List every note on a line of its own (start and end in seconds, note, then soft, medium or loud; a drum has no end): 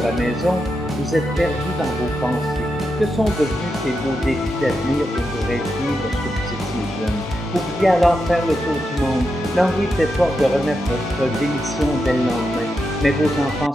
0.00 0.13 D2 medium
0.00 1.34 D3 medium
0.00 1.35 F#3 medium
0.00 1.36 A3 loud
0.00 1.36 D4 medium
0.00 3.25 D4 medium
0.00 3.25 E4 medium
0.00 0.20 F#4 medium
0.00 1.37 F#4 medium
0.00 3.25 F#4 medium
0.00 1.39 A4 loud
0.00 3.24 A4 medium
0.17 0.36 D2 medium
0.17 0.41 A4 medium
0.17 kick medium
0.17 open hi-hat medium
0.41 0.60 D2 loud
0.41 0.87 A4 medium
0.41 open hi-hat medium
0.66 0.84 D2 medium
0.66 kick medium
0.66 open hi-hat medium
0.89 1.07 D2 loud
0.89 snare loud
0.89 open hi-hat medium
1.12 1.31 D2 medium
1.12 1.38 B4 medium
1.12 open hi-hat medium
1.36 1.74 D2 loud
1.36 3.25 D3 medium
1.36 3.26 F#3 medium
1.36 3.26 A3 medium
1.36 3.26 D4 medium
1.36 3.27 F#4 loud
1.36 2.99 A4 loud
1.36 3.27 A4 loud
1.36 kick loud
1.36 open hi-hat medium
1.61 open hi-hat medium
1.84 2.03 D2 medium
1.84 snare loud
1.84 open hi-hat medium
2.08 2.27 D2 medium
2.08 kick medium
2.08 open hi-hat medium
2.31 2.50 D2 loud
2.31 open hi-hat medium
2.56 2.75 D2 medium
2.56 kick medium
2.56 open hi-hat medium
2.79 2.99 D2 medium
2.79 snare loud
2.79 open hi-hat medium
3.03 3.22 G1 medium
3.03 open hi-hat medium
3.26 3.42 A1 medium
3.26 3.75 A2 medium
3.26 3.73 E3 medium
3.26 3.53 A3 loud
3.26 3.51 C#4 loud
3.26 4.25 F#4 medium
3.26 kick loud
3.26 crash loud
3.26 crash medium
3.30 5.17 A3 medium
3.30 5.18 C#4 medium
3.30 5.17 E4 medium
3.30 3.49 A4 loud
3.30 5.18 A4 medium
3.39 snare soft
3.51 3.66 A1 medium
3.51 3.75 A3 medium
3.51 3.76 C#4 medium
3.51 3.77 A4 medium
3.51 kick medium
3.51 crash medium
3.74 3.90 A1 medium
3.74 4.70 E3 medium
3.74 4.48 A3 medium
3.74 4.46 C#4 medium
3.74 4.44 A4 medium
3.74 snare loud
3.74 crash medium
3.98 4.14 A1 medium
3.98 crash medium
4.21 4.38 E1 medium
4.21 5.19 E4 medium
4.21 kick loud
4.21 crash medium
4.45 4.61 A1 medium
4.45 4.71 A3 medium
4.45 4.70 C#4 medium
4.45 4.72 A4 medium
4.45 kick medium
4.45 crash medium
4.58 snare soft
4.69 4.99 F#1 medium
4.69 5.16 A2 loud
4.69 5.17 E3 loud
4.69 4.96 A3 medium
4.69 4.95 C#4 loud
4.69 4.93 A4 loud
4.69 snare loud
4.69 crash medium
4.94 5.18 A3 medium
4.94 5.17 C#4 medium
4.94 5.16 A4 medium
4.94 crash medium
5.15 5.33 G1 loud
5.15 5.64 G2 medium
5.15 5.65 D3 medium
5.15 5.44 G3 loud
5.15 7.06 B3 medium
5.15 5.43 B3 loud
5.15 7.05 D4 medium
5.15 5.65 G4 loud
5.15 7.06 G4 medium
5.15 7.05 B4 medium
5.15 kick loud
5.15 crash medium
5.19 5.42 D4 loud
5.19 5.40 G4 loud
5.30 snare soft
5.41 5.56 G1 medium
5.41 5.65 B3 medium
5.41 5.67 D4 medium
5.41 5.68 G4 medium
5.41 kick loud
5.41 crash medium
5.46 5.64 G3 medium
5.61 6.39 G3 medium
5.61 5.81 A4 loud
5.61 snare loud
5.61 crash medium
5.66 5.80 G1 medium
5.66 6.38 B3 medium
5.66 6.36 D4 medium
5.66 6.35 G4 medium
5.81 5.89 C#5 medium
5.87 6.04 G1 medium
5.87 6.55 B4 loud
5.87 crash medium
6.12 6.27 D2 loud
6.12 kick loud
6.12 crash medium
6.36 6.52 G1 medium
6.36 6.60 G3 medium
6.36 6.60 B3 medium
6.36 6.61 D4 medium
6.36 6.61 G4 medium
6.36 kick medium
6.36 crash medium
6.59 6.91 G#1 loud
6.59 7.05 G2 medium
6.59 7.06 D3 loud
6.59 6.86 G3 loud
6.59 6.84 B3 loud
6.59 6.84 D4 loud
6.59 6.82 G4 loud
6.59 snare loud
6.59 crash medium
6.83 7.06 G3 medium
6.83 7.07 B3 medium
6.83 7.07 D4 medium
6.83 7.06 G4 medium
6.83 crash medium
7.06 7.23 A1 loud
7.06 7.54 A2 medium
7.06 7.52 E3 medium
7.06 7.32 A3 loud
7.06 8.95 A3 medium
7.06 8.95 C#4 medium
7.06 7.30 C#4 medium
7.06 8.96 E4 medium
7.06 8.96 A4 medium
7.06 7.28 A4 loud
7.06 kick loud
7.06 crash medium
7.20 snare soft
7.29 7.47 A1 medium
7.29 7.53 A3 medium
7.29 7.54 C#4 medium
7.29 7.55 A4 medium
7.29 kick loud
7.29 crash medium
7.53 7.71 A1 medium
7.53 8.49 E3 medium
7.53 8.28 A3 medium
7.53 8.26 C#4 medium
7.53 8.25 A4 medium
7.53 snare loud
7.53 crash medium
7.79 7.94 A1 loud
7.79 8.03 E4 medium
7.79 crash medium
8.03 8.18 E1 loud
8.03 8.52 E4 medium
8.03 kick loud
8.03 crash medium
8.26 8.42 A1 medium
8.26 8.52 A3 medium
8.26 8.52 C#4 medium
8.26 8.54 A4 medium
8.26 kick medium
8.26 crash medium
8.39 snare soft
8.49 8.79 D#2 loud
8.49 8.96 A2 medium
8.49 8.97 E3 loud
8.49 8.77 A3 loud
8.49 8.95 A4 loud
8.49 snare loud
8.49 crash medium
8.54 8.75 C#4 loud
8.54 8.73 A4 loud
8.74 8.98 A3 medium
8.74 8.97 C#4 medium
8.74 8.96 A4 medium
8.74 crash medium
8.97 9.12 E1 loud
8.97 9.45 E2 loud
8.97 9.46 B2 loud
8.97 9.23 E3 loud
8.97 9.91 G#3 medium
8.97 9.90 B3 medium
8.97 9.91 E4 medium
8.97 9.91 G#4 medium
8.97 9.20 G#4 loud
8.97 kick loud
8.97 crash loud
9.01 9.23 G#3 medium
9.01 9.22 B3 loud
9.01 9.20 G#4 loud
9.21 9.36 E1 medium
9.21 9.44 E3 medium
9.21 9.45 G#3 medium
9.21 9.47 B3 medium
9.21 9.48 G#4 medium
9.21 9.46 G#4 loud
9.21 kick medium
9.21 crash medium
9.44 9.59 E1 medium
9.44 9.91 E3 medium
9.44 9.91 G#3 medium
9.44 9.95 G#4 medium
9.44 snare loud
9.44 crash medium
9.48 9.90 B3 medium
9.48 9.93 G#4 medium
9.68 9.84 F#1 medium
9.68 crash medium
9.90 10.07 G1 medium
9.90 10.36 G2 loud
9.90 10.38 D3 medium
9.90 10.86 G3 medium
9.90 10.17 G3 loud
9.90 10.86 B3 medium
9.90 10.16 B3 loud
9.90 10.86 D4 medium
9.90 10.15 D4 loud
9.90 10.86 G4 medium
9.90 10.13 G4 loud
9.90 kick loud
9.90 crash medium
9.95 10.61 G4 medium
10.14 10.30 G1 medium
10.14 10.38 G3 medium
10.14 10.39 B3 medium
10.14 10.39 D4 medium
10.14 10.40 G4 medium
10.14 kick medium
10.14 crash medium
10.27 snare soft
10.38 10.69 B1 loud
10.38 10.85 G2 loud
10.38 10.85 D3 medium
10.38 10.63 G3 medium
10.38 10.63 B3 loud
10.38 10.62 D4 loud
10.38 10.60 G4 loud
10.38 snare loud
10.38 crash medium
10.61 10.86 G3 medium
10.61 10.86 B3 medium
10.61 10.85 D4 medium
10.61 10.84 G4 medium
10.61 crash medium
10.85 11.01 A1 loud
10.85 11.34 A2 medium
10.85 11.32 E3 loud
10.85 11.12 A3 loud
10.85 12.76 A3 medium
10.85 12.75 C#4 medium
10.85 11.11 C#4 loud
10.85 12.76 E4 medium
10.85 11.09 E4 loud
10.85 11.09 A4 loud
10.85 12.76 A4 medium
10.85 kick loud
10.85 crash medium
10.90 11.73 F#4 loud
10.99 snare soft
11.10 11.26 A1 medium
11.10 11.34 A3 medium
11.10 11.35 C#4 medium
11.10 11.35 E4 medium
11.10 11.36 A4 medium
11.10 kick loud
11.10 crash medium
11.33 11.48 A1 medium
11.33 12.28 E3 medium
11.33 12.08 A3 medium
11.33 12.06 C#4 medium
11.33 11.56 E4 medium
11.33 12.04 A4 medium
11.33 snare loud
11.33 crash medium
11.57 11.73 A1 loud
11.57 12.06 A2 medium
11.57 11.78 E3 medium
11.57 11.80 A3 medium
11.57 11.81 C#4 loud
11.57 11.81 E4 loud
11.57 crash medium
11.76 12.05 E3 medium
11.76 11.83 F#4 medium
11.81 11.97 E1 loud
11.81 12.04 A3 medium
11.81 12.03 C#4 medium
11.81 12.73 E4 medium
11.81 12.02 E4 medium
11.81 kick loud
11.81 crash medium
12.03 12.21 A1 medium
12.03 12.54 A2 medium
12.03 12.27 E3 medium
12.03 12.30 E4 loud
12.03 12.31 A4 medium
12.03 kick loud
12.03 crash medium
12.08 12.30 A3 medium
12.08 12.30 C#4 medium
12.28 12.59 A1 loud
12.28 12.75 A2 loud
12.28 12.76 E3 loud
12.28 12.55 A3 loud
12.28 12.54 C#4 loud
12.28 12.53 E4 medium
12.28 snare loud
12.28 crash medium
12.33 12.52 A4 loud
12.53 12.77 A3 medium
12.53 12.76 C#4 medium
12.53 12.76 E4 medium
12.53 12.75 A4 medium
12.53 crash medium
12.76 12.92 G1 loud
12.76 13.24 G2 medium
12.76 13.25 D3 loud
12.76 13.03 G3 loud
12.76 13.02 B3 loud
12.76 12.92 C4 medium
12.76 13.01 D4 loud
12.76 12.93 D#4 medium
12.76 13.26 G4 loud
12.76 12.92 C5 medium
12.76 kick loud
12.76 crash loud
12.80 13.00 G4 loud
12.92 13.67 B3 medium
12.92 13.67 D4 medium
12.92 13.67 G4 medium
12.92 13.67 B4 medium
13.01 13.16 G1 medium
13.01 13.22 G3 medium
13.01 13.24 B3 medium
13.01 13.25 D4 medium
13.01 13.26 G4 medium
13.01 kick medium
13.01 crash medium
13.23 13.39 G1 medium
13.23 13.50 D3 medium
13.23 13.67 G3 medium
13.23 13.67 B3 medium
13.23 13.67 D4 medium
13.23 13.67 G4 medium
13.23 13.46 A4 loud
13.23 snare loud
13.23 crash medium
13.48 13.63 G1 medium
13.48 13.67 G2 medium
13.48 13.67 D3 medium
13.48 13.67 G3 medium
13.48 13.67 B3 medium
13.48 13.67 D4 loud
13.48 13.67 B4 medium
13.48 crash medium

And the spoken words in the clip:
la maison, vous êtes perdu dans vos pensées. Que sont devenus ces beaux défis d'avenir dont vous rêviez lorsque vous étiez jeune? Vous vouliez alors faire le tour du monde. L'envie était forte de remettre votre démission dès le lendemain. Mais vos enfants